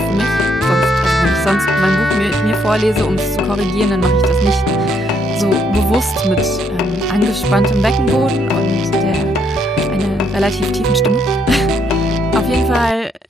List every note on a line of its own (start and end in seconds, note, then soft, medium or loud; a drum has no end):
0.00 0.55 A1 medium
0.00 0.38 E3 medium
0.00 0.39 A3 medium
0.00 0.39 C4 medium
0.00 0.18 E4 medium
0.00 0.40 E4 medium
0.19 0.63 G4 medium
0.19 0.61 A4 medium
0.19 high bongo soft
0.39 0.60 E3 medium
0.39 0.61 A3 medium
0.39 0.61 C4 medium
0.39 0.60 E4 medium
0.39 high bongo medium
0.39 short guiro medium
0.61 1.21 C2 medium
0.61 0.82 A3 soft
0.61 0.82 C4 soft
0.61 0.82 E4 soft
0.61 1.04 A4 loud
0.61 1.03 C5 medium
0.61 high bongo soft
0.61 short guiro medium
0.82 muted nylon-string guitar stroke medium
0.82 high bongo medium
0.82 long guiro medium
0.82 claves medium
1.04 1.46 E4 medium
1.04 1.26 A4 loud
1.04 high bongo soft
1.25 2.26 D2 medium
1.25 1.46 E3 medium
1.25 1.46 A3 medium
1.25 1.46 C4 medium
1.25 1.45 E4 medium
1.25 1.46 G4 medium
1.25 high bongo soft
1.25 low bongo medium
1.25 short guiro medium
1.46 1.67 A3 soft
1.46 1.67 C4 soft
1.46 1.67 E4 soft
1.46 2.92 F#4 medium
1.46 1.68 F#4 medium
1.46 short guiro medium
1.67 2.09 D3 medium
1.67 2.10 A3 medium
1.67 2.10 D4 medium
1.67 2.11 F#4 medium
1.67 high bongo medium
1.67 long guiro medium
1.67 claves medium
1.90 high bongo soft
2.10 2.31 D3 medium
2.10 2.31 A3 medium
2.10 2.32 D4 medium
2.10 2.31 F#4 medium
2.10 2.32 A4 medium
2.10 high bongo soft
2.10 short guiro medium
2.31 2.92 A1 medium
2.31 2.53 A3 soft
2.31 2.74 D4 medium
2.31 2.53 D4 soft
2.31 2.53 F#4 soft
2.31 high bongo soft
2.31 short guiro medium
2.31 claves medium
2.53 muted nylon-string guitar stroke soft
2.53 high bongo medium
2.53 long guiro medium
2.74 3.16 A4 medium
2.74 high bongo soft
2.95 3.97 G1 medium
2.95 3.16 D3 medium
2.95 3.17 A3 medium
2.95 3.17 D4 medium
2.95 3.16 F#4 medium
2.95 high bongo soft
2.95 low bongo medium
2.95 short guiro medium
2.95 claves medium
3.17 3.38 A3 soft
3.17 3.38 D4 medium
3.17 3.38 D4 soft
3.17 3.38 F#4 soft
3.17 short guiro medium
3.39 3.80 G3 medium
3.39 3.81 B3 medium
3.39 3.82 F#4 medium
3.39 high bongo medium
3.39 long guiro medium
3.39 claves medium
3.60 4.02 F#4 medium
3.60 high bongo soft
3.81 4.02 G3 medium
3.81 4.02 B3 medium
3.81 4.02 F#4 medium
3.81 high bongo medium
3.81 short guiro medium
4.02 4.62 C2 loud
4.02 4.24 B3 soft
4.02 4.23 F#4 soft
4.02 4.44 B4 medium
4.02 high bongo soft
4.02 short guiro medium
4.24 muted nylon-string guitar stroke medium
4.24 high bongo medium
4.24 long guiro medium
4.24 claves medium
4.45 4.87 G4 medium
4.45 high bongo soft
4.67 5.67 A1 medium
4.67 4.87 C3 medium
4.67 4.87 E3 medium
4.67 4.87 G3 medium
4.67 4.87 B3 medium
4.67 4.86 E4 medium
4.67 high bongo soft
4.67 low bongo medium
4.67 short guiro medium
4.87 5.08 G3 soft
4.87 5.09 B3 soft
4.87 5.08 E4 medium
4.87 5.09 E5 medium
4.87 short guiro medium
5.09 5.50 E3 medium
5.09 5.51 G3 medium
5.09 5.51 C4 medium
5.09 5.51 E4 medium
5.09 5.52 E4 medium
5.09 high bongo medium
5.09 long guiro medium
5.09 claves medium
5.31 high bongo soft
5.52 5.72 E3 medium
5.52 5.73 G3 medium
5.52 5.73 C4 medium
5.52 5.72 E4 medium
5.52 5.93 G4 medium
5.52 high bongo medium
5.52 short guiro medium
5.73 6.13 D2 medium
5.73 5.94 G3 soft
5.73 5.94 C4 soft
5.73 5.93 E4 soft
5.73 high bongo soft
5.73 short guiro medium
5.73 claves medium
5.94 6.15 A4 medium
5.94 muted nylon-string guitar stroke medium
5.94 high bongo medium
5.94 long guiro medium
6.16 6.36 A1 medium
6.16 6.57 D5 medium
6.16 high bongo soft
6.37 7.37 G1 medium
6.37 6.58 D3 medium
6.37 6.58 A3 medium
6.37 6.58 C4 medium
6.37 6.57 F#4 medium
6.37 high bongo soft
6.37 low bongo medium
6.37 short guiro medium
6.37 claves medium
6.58 6.79 A3 soft
6.58 6.79 C4 soft
6.58 6.79 F#4 soft
6.58 short guiro medium
6.79 7.20 G3 medium
6.79 7.21 B3 medium
6.79 7.22 F#4 medium
6.79 high bongo medium
6.79 long guiro medium
6.79 claves medium
7.01 7.42 F#4 medium
7.01 high bongo soft
7.21 7.42 G3 medium
7.21 7.43 B3 medium
7.21 7.42 F#4 medium
7.21 high bongo medium
7.21 short guiro medium
7.43 8.03 C2 loud
7.43 7.64 B3 soft
7.43 7.64 F#4 soft
7.43 7.85 B4 medium
7.43 high bongo soft
7.43 short guiro medium
7.64 muted nylon-string guitar stroke medium
7.64 high bongo medium
7.64 long guiro medium
7.64 claves medium
7.86 8.28 G4 medium
7.86 high bongo soft
8.07 9.08 A1 medium
8.07 8.28 C3 medium
8.07 8.28 E3 medium
8.07 8.28 G3 medium
8.07 8.29 B3 medium
8.07 8.28 E4 medium
8.07 high bongo soft
8.07 low bongo medium
8.07 short guiro medium
8.28 8.50 G3 soft
8.28 8.50 B3 soft
8.28 8.50 E4 medium
8.28 8.49 E5 medium
8.28 short guiro medium
8.50 8.92 E3 medium
8.50 8.92 G3 medium
8.50 8.92 C4 medium
8.50 8.91 E4 medium
8.50 8.93 E4 medium
8.50 high bongo medium
8.50 long guiro medium
8.50 claves medium
8.72 high bongo soft
8.92 9.13 E3 medium
8.92 9.14 G3 medium
8.92 9.14 C4 medium
8.92 9.13 E4 medium
8.92 9.34 G4 medium
8.92 high bongo medium
8.92 short guiro medium
9.13 9.53 D2 medium
9.13 9.35 G3 soft
9.13 9.35 C4 soft
9.13 9.34 E4 soft
9.13 high bongo soft
9.13 short guiro medium
9.13 claves medium
9.35 9.56 A4 medium
9.35 muted nylon-string guitar stroke soft
9.35 high bongo medium
9.35 long guiro medium
9.56 9.76 A1 medium
9.56 9.98 D5 medium
9.56 high bongo soft
9.77 10.77 G1 medium
9.77 9.97 D3 medium
9.77 9.98 A3 medium
9.77 9.98 C4 medium
9.77 9.97 F#4 medium
9.77 high bongo soft
9.77 low bongo medium
9.77 short guiro medium
9.77 claves medium
9.99 10.19 A3 soft
9.99 10.20 C4 soft
9.99 10.19 F#4 soft
9.99 short guiro medium
10.19 10.60 G3 medium
10.19 10.61 B3 medium
10.19 10.62 F#4 medium
10.19 high bongo medium
10.19 long guiro medium
10.19 claves medium
10.41 10.82 F#4 medium
10.41 high bongo soft
10.61 10.82 G3 medium
10.61 10.83 B3 medium
10.61 10.82 F#4 medium
10.61 high bongo medium
10.61 short guiro medium
10.83 11.43 C2 medium
10.83 11.04 B3 soft
10.83 11.04 F#4 medium
10.83 11.25 B4 medium
10.83 high bongo soft
10.83 short guiro medium
11.05 muted nylon-string guitar stroke medium
11.05 high bongo medium
11.05 long guiro medium
11.05 claves medium
11.26 11.68 G4 medium
11.26 high bongo soft
11.47 12.47 A1 medium
11.47 11.68 C3 medium
11.47 11.68 E3 medium
11.47 11.68 G3 medium
11.47 11.69 B3 medium
11.47 11.67 E4 medium
11.47 high bongo soft
11.47 low bongo medium
11.47 short guiro medium
11.68 11.89 G3 soft
11.68 11.90 B3 soft
11.68 11.89 E4 soft
11.68 11.89 E5 medium
11.68 short guiro medium
11.89 12.31 E3 medium
11.89 12.31 G3 medium
11.89 12.32 C4 medium
11.89 12.31 E4 medium
11.89 12.32 E4 medium
11.89 high bongo medium
11.89 long guiro medium
11.89 claves medium
12.11 high bongo soft
12.32 12.53 E3 medium
12.32 12.53 G3 medium
12.32 12.53 C4 medium
12.32 12.52 E4 medium
12.32 12.73 G4 medium
12.32 high bongo medium
12.32 short guiro medium
12.53 12.91 D2 medium
12.53 12.75 G3 soft
12.53 12.74 C4 soft
12.53 12.74 E4 soft
12.53 high bongo soft
12.53 short guiro medium
12.53 claves medium
12.74 12.91 A4 medium
12.74 muted nylon-string guitar stroke medium
12.74 high bongo medium
12.74 long guiro medium